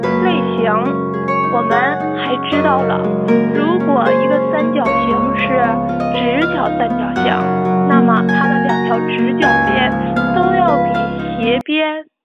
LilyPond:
<<
  \new Staff \with { instrumentName = "Harp" } { \time 3/4 \key ges \major \tempo 4 = 78 <aes' ces'' des''>4. des''8 ges''4 | ees''4 bes'4 c''4 | des''4. ees''8 f''4 | ges''4. aes''8 bes''4 |
aes''4 f''4 f''4 | }
  \new Staff \with { instrumentName = "Harp" } { \time 3/4 \key ges \major \tuplet 3/2 { <ges, aes des'>8 des8 aes8 des'8 aes'8 ees'8 aes'8 ees'8 des'8 } | \tuplet 3/2 { ges,8 des8 aes8 bes8 aes'8 des'8 aes'8 des'8 bes8 } | \tuplet 3/2 { des,8 aes,8 f8 ces'8 f'8 ces''8 f'8 ees'8 ces'8 } | \tuplet 3/2 { ges,8 des8 ges8 bes8 ges'8 bes'8 ges'8 ees'8 bes8 } |
\tuplet 3/2 { des,8 aes,8 f8 ces'8 f'8 ces''8 f'8 ees'8 ces'8 } | }
>>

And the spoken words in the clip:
类型，我们还知道了，如果一个三角形是直角三角形，那么它的两条直角边都要比斜边